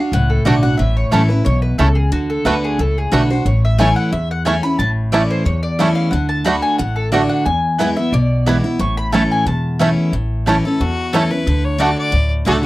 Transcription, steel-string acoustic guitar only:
0.00 0.12 D4 soft
0.00 0.11 F#4 medium
0.13 0.76 A2 loud
0.45 0.62 D3 medium
0.45 0.63 A3 medium
0.45 0.63 D4 medium
0.45 0.62 F#4 medium
0.63 0.79 D4 medium
0.63 0.78 F#4 medium
0.79 1.43 A2 medium
1.12 1.29 E3 loud
1.12 1.30 A3 medium
1.12 1.30 C#4 medium
1.12 1.29 E4 medium
1.30 1.46 C#4 soft
1.30 1.45 E4 medium
1.46 1.78 B2 medium
1.79 2.11 C#3 medium
2.12 2.44 D3 medium
2.45 2.77 D3 medium
2.45 2.78 A3 medium
2.45 2.78 D4 loud
2.45 2.78 F#4 loud
2.79 3.43 A2 loud
3.12 3.29 D3 medium
3.12 3.29 A3 medium
3.12 3.30 D4 loud
3.12 3.29 F#4 medium
3.31 3.47 D4 medium
3.31 3.45 F#4 medium
3.46 4.09 A2 medium
3.78 4.11 E3 medium
3.78 4.11 A3 loud
3.78 4.11 C#4 medium
3.78 4.12 E4 medium
4.12 4.76 E2 medium
4.45 4.62 E3 medium
4.45 4.63 A3 medium
4.45 4.63 C#4 medium
4.45 4.62 E4 medium
4.63 4.80 C#4 soft
4.63 4.79 E4 medium
4.80 5.43 A2 medium
5.12 5.44 E3 medium
5.12 5.45 A3 medium
5.12 5.45 C#4 medium
5.12 5.45 E4 loud
5.46 6.10 E2 medium
5.79 6.11 E3 medium
5.79 6.12 A3 medium
5.79 6.12 C#4 loud
5.79 6.12 E4 loud
6.13 6.43 D3 medium
6.45 6.77 D3 medium
6.45 6.78 A3 medium
6.45 6.78 D4 loud
6.45 6.78 F#4 loud
6.79 7.43 A2 loud
7.12 7.44 D3 medium
7.12 7.45 A3 medium
7.12 7.45 D4 medium
7.12 7.45 F#4 medium
7.46 8.10 E2 medium
7.79 7.96 E3 medium
7.79 7.97 G#3 loud
7.79 7.97 B3 medium
7.79 7.96 E4 medium
7.97 8.13 B3 soft
7.97 8.12 E4 medium
8.14 8.77 B2 medium
8.46 8.63 E3 medium
8.46 8.64 G#3 medium
8.46 8.64 B3 medium
8.46 8.63 E4 loud
8.64 8.80 B3 soft
8.64 8.79 E4 medium
8.79 9.43 A2 medium
9.12 9.45 E3 medium
9.12 9.45 A3 medium
9.12 9.45 C#4 loud
9.12 9.46 E4 medium
9.47 10.10 E2 medium
9.79 10.12 E3 medium
9.79 10.12 A3 medium
9.79 10.13 C#4 loud
9.79 10.13 E4 loud
10.13 10.77 A2 medium
10.47 10.64 E3 medium
10.47 10.64 A3 medium
10.47 10.65 C#4 medium
10.47 10.64 E4 medium
10.65 10.81 C#4 soft
10.65 10.80 E4 medium
10.81 11.44 E2 medium
11.13 11.30 E3 medium
11.13 11.31 A3 medium
11.13 11.31 C#4 loud
11.13 11.30 E4 loud
11.31 11.48 C#4 soft
11.31 11.46 E4 medium
11.47 11.77 D3 medium
11.78 12.11 D3 medium
11.78 12.12 A3 medium
11.78 12.12 D4 medium
11.78 12.12 F#4 loud
12.12 12.66 A2 medium
12.45 12.63 D3 medium
12.45 12.64 A3 medium
12.45 12.64 D4 medium
12.45 12.62 F#4 loud

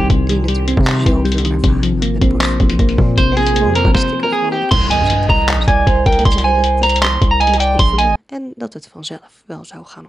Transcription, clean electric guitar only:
3.18 3.34 C5 medium
3.37 3.73 G#4 medium
3.76 3.92 A#4 medium
3.95 4.22 C5 medium
4.23 4.32 A#4 medium
4.32 4.49 G#4 medium
4.52 4.69 G4 medium
4.71 4.88 C6 loud
4.90 5.27 G#5 medium
5.30 5.46 A#5 medium
5.68 6.04 G#5 medium
6.06 6.23 G5 medium
6.25 6.42 C6 medium
6.44 6.81 G#5 medium
6.83 7.00 A#5 medium
7.02 7.29 C6 medium
7.31 7.39 A#5 medium
7.40 7.57 G#5 loud
7.60 7.77 G5 medium
7.79 7.96 C6 loud
7.98 8.16 G#5 medium

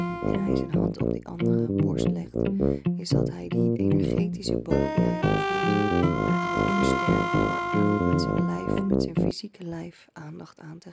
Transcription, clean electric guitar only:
0.00 0.11 F3 medium
0.35 0.51 G3 medium
0.74 0.90 F3 medium
1.00 muted clean electric guitar stroke loud
1.40 1.57 F3 medium
1.80 1.96 D#3 medium
2.07 2.23 F3 medium
2.46 2.62 G3 medium
2.86 3.02 F3 medium
3.11 3.28 C#3 loud
3.52 3.68 F3 medium
3.91 4.07 D#3 medium
4.18 4.34 F3 medium
4.97 5.13 F3 medium
5.23 5.39 D#3 loud
5.63 5.79 F3 medium
6.03 6.19 D#3 medium
6.29 6.45 F3 medium
6.68 6.84 G3 medium
7.07 7.23 F3 medium
7.34 7.50 D#3 loud
7.73 7.89 F3 medium
8.13 8.29 D#3 medium
8.38 8.54 F3 medium
8.78 8.94 G3 medium
9.17 9.31 F3 medium

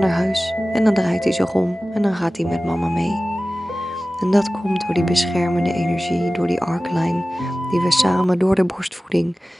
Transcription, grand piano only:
0.00 2.41 E2 medium
0.57 1.57 A3 soft
1.20 2.20 C5 soft
1.82 2.44 A3 soft
2.44 4.91 E2 soft
3.07 4.07 G#3 soft
3.69 4.70 B4 soft
4.32 4.96 G#3 soft
4.96 7.36 F2 medium
5.59 6.56 C4 soft
6.20 7.16 A4 soft
6.80 7.75 C4 soft
7.39 8.24 C3 soft
7.99 8.24 C4 soft

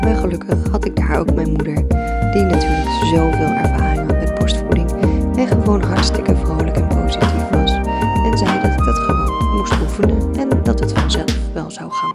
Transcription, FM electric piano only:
0.01 1.24 G3 medium
0.01 1.25 C4 medium
0.01 1.26 D#4 medium
0.05 1.27 A#4 medium
1.26 2.50 G#3 medium
1.26 2.50 C4 medium
1.26 2.51 D4 medium
1.31 1.37 A4 medium
1.37 2.55 A#4 medium
2.51 4.98 G3 medium
2.51 4.99 C4 medium
2.51 5.00 D#4 medium
2.56 5.01 A#4 medium
5.01 7.48 G3 medium
5.01 7.49 C4 medium
5.01 7.50 D#4 medium
5.06 7.51 A#4 medium
7.51 9.98 G3 medium
7.51 9.99 C4 medium
7.51 10.00 D#4 medium
7.56 10.00 A#4 medium
10.01 11.24 G3 medium
10.01 11.25 C4 medium
10.01 11.26 D#4 medium
10.06 10.12 G#4 medium
10.12 11.30 A#4 medium

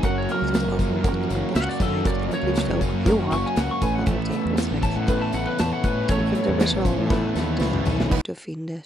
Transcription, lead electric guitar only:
0.05 0.16 F#5 medium
0.18 0.29 C#5 medium
0.32 1.28 A#4 medium
1.56 1.68 F#5 medium
1.69 1.81 D5 loud
1.82 2.06 A4 medium
2.07 2.31 D5 medium
2.34 2.81 C#5 loud
3.33 3.45 C#6 medium
3.46 3.59 G#5 medium
3.59 3.71 F#5 medium
3.71 3.83 C#6 medium
3.83 3.95 G#5 medium
3.95 4.06 F#5 medium
4.06 4.56 E5 loud
4.83 4.96 A5 loud
4.96 5.08 F#5 medium
5.08 5.21 B4 medium
5.22 5.34 A5 loud
5.34 5.46 F#5 loud
5.47 5.59 B4 loud
5.60 5.72 A5 loud
5.73 5.85 F#5 medium
5.84 6.09 B4 medium
6.09 7.07 C#5 loud

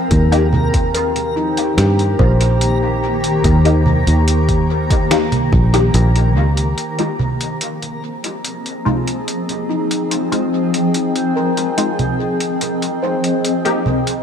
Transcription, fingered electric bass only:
0.11 1.74 D#2 medium
1.77 2.14 G2 medium
2.19 3.40 A#1 medium
3.44 4.03 D#2 medium
4.07 5.52 D#2 medium
5.53 5.89 A#1 loud
5.94 6.36 A#1 loud
6.36 6.73 C#2 loud

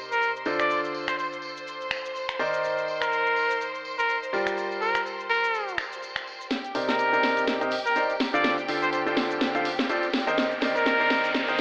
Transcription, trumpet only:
0.11 0.32 A#4 medium
0.60 0.81 D5 medium
1.08 1.15 C5 medium
1.18 1.27 C5 medium
3.02 3.69 A#4 loud
3.98 4.19 A#4 medium
4.81 5.03 A#4 medium
5.30 5.78 A#4 medium
6.89 7.56 A#4 medium
7.85 8.07 A#4 medium
8.34 8.55 D5 medium
8.82 8.89 C5 medium
8.93 9.01 C5 medium
10.76 11.43 A#4 loud

